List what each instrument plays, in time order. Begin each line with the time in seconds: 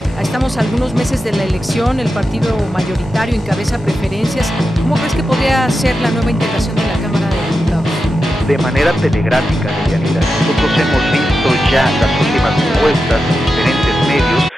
0.04 picked electric bass A1, kick, open hi-hat
0.24 snare
0.41 picked electric bass A1, kick, open hi-hat
0.59 picked electric bass A1, snare
0.77 picked electric bass A1, kick, open hi-hat
0.96 picked electric bass A1, snare
1.05 kick
1.13 picked electric bass A1, kick, open hi-hat
1.32 picked electric bass C#2, snare
1.50 picked electric bass G#1, kick, open hi-hat
1.69 snare
1.86 picked electric bass G#1, kick, open hi-hat
2.06 picked electric bass G#1, snare
2.22 picked electric bass G#1, kick, open hi-hat
2.42 picked electric bass G#1, snare
2.50 kick
2.59 picked electric bass G#1, kick, open hi-hat
2.78 picked electric bass B1, snare
2.95 picked electric bass G#1, kick, open hi-hat
3.14 snare
3.31 picked electric bass G#1, kick, open hi-hat
3.50 picked electric bass G#1, snare
3.68 picked electric bass G#1, kick, open hi-hat
3.86 picked electric bass G#1, snare
3.95 kick
4.04 picked electric bass G#1, kick, open hi-hat
4.22 picked electric bass B1, snare
4.40 picked electric bass A1, overdriven electric guitar A2 E3 A3, kick, open hi-hat
4.59 overdriven electric guitar A2 E3, snare
4.76 picked electric bass A1, overdriven electric guitar A2 E3, kick, open hi-hat
4.94 picked electric bass A1, overdriven electric guitar A2 E3 A3, snare
5.12 picked electric bass A1, overdriven electric guitar A2 E3, kick, open hi-hat
5.30 picked electric bass A1, overdriven electric guitar A2 E3 A3, snare
5.40 kick
5.49 picked electric bass A1, overdriven electric guitar A2 E3, kick, open hi-hat
5.66 picked electric bass C#2, overdriven electric guitar A2 E3, snare
5.85 picked electric bass A1, overdriven electric guitar A2 E3 A3, kick, open hi-hat
6.05 overdriven electric guitar A2 E3, snare
6.22 picked electric bass A1, overdriven electric guitar A2 E3, kick, open hi-hat
6.40 picked electric bass A1, overdriven electric guitar A2 E3 A3, snare
6.58 picked electric bass A1, overdriven electric guitar A2 E3, kick, open hi-hat
6.77 picked electric bass A1, overdriven electric guitar A2 E3 A3, snare
6.86 kick
6.95 picked electric bass A1, overdriven electric guitar A2 E3, kick, open hi-hat
7.13 picked electric bass A1, overdriven electric guitar A2 E3, snare
7.31 picked electric bass G#1, overdriven electric guitar G#2 E3 G#3, kick, open hi-hat
7.49 overdriven electric guitar G#2 E3, snare
7.67 picked electric bass G#1, overdriven electric guitar G#2 E3, kick, open hi-hat
7.85 picked electric bass G#1, overdriven electric guitar G#2 E3 G#3, snare
8.04 picked electric bass G#1, overdriven electric guitar G#2 E3, kick, open hi-hat
8.22 picked electric bass G#1, overdriven electric guitar G#2 E3 G#3, snare
8.31 kick
8.40 picked electric bass G#1, overdriven electric guitar G#2 E3, kick, open hi-hat
8.59 picked electric bass B1, overdriven electric guitar G#2 E3, snare
8.76 picked electric bass G#1, overdriven electric guitar G#2 E3 G#3, kick, snare
8.95 overdriven electric guitar G#2 E3, snare
9.13 picked electric bass G#1, overdriven electric guitar G#2 E3, kick
9.31 picked electric bass G#1, overdriven electric guitar G#2 E3 G#3, snare
9.49 picked electric bass G#1, overdriven electric guitar G#2 E3, kick, snare
9.68 picked electric bass G#1, overdriven electric guitar G#2 E3 G#3
9.86 picked electric bass G#1, overdriven electric guitar G#2 E3, kick, snare
10.04 picked electric bass G#1, overdriven electric guitar G#2 E3, snare
10.21 picked electric bass A1, overdriven electric guitar A2 E3 A3 C#4 E4, kick, crash
10.41 picked electric bass A1, snare
10.57 picked electric bass A1, overdriven electric guitar F#4, kick, crash
10.76 picked electric bass E2, overdriven electric guitar F#4, snare
10.93 picked electric bass A1, kick, crash
11.12 picked electric bass F#2, snare
11.29 picked electric bass F#1, overdriven electric guitar G4, kick, crash
11.47 picked electric bass G1, overdriven electric guitar G2 D3 G3 B3 D4, snare
11.65 picked electric bass G1, overdriven electric guitar D4, kick, crash
11.84 picked electric bass G1, overdriven electric guitar C#4, snare
12.02 picked electric bass G1, kick, crash
12.20 picked electric bass D2, overdriven electric guitar B3, snare
12.38 picked electric bass G1, kick, crash
12.57 picked electric bass E2, snare
12.72 overdriven electric guitar G2 D3 G3 A3, picked electric bass G2, kick, crash
12.77 overdriven electric guitar B3 D4
12.92 picked electric bass E1, overdriven electric guitar E3 G#3 B3 E4, snare
13.11 picked electric bass E1, kick, crash
13.29 picked electric bass E1, snare
13.47 picked electric bass E1, overdriven electric guitar G#4, kick, crash
13.65 picked electric bass B1, overdriven electric guitar G#4, snare
13.83 picked electric bass E1, kick, crash
14.02 picked electric bass D2, snare
14.18 picked electric bass E2, overdriven electric guitar E3 G#3 B3 E4 B4, kick, crash
14.37 picked electric bass E1, overdriven electric guitar F#4, snare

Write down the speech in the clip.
estamos algunos meses de la elección, el partido mayoritario encabeza preferencias, ¿cómo crees que podría ser la nueva integración de la Cámara de Diputados? De manera telegráfica de Yanira. Nosotros hemos visto ya las últimas encuestas en diferentes medios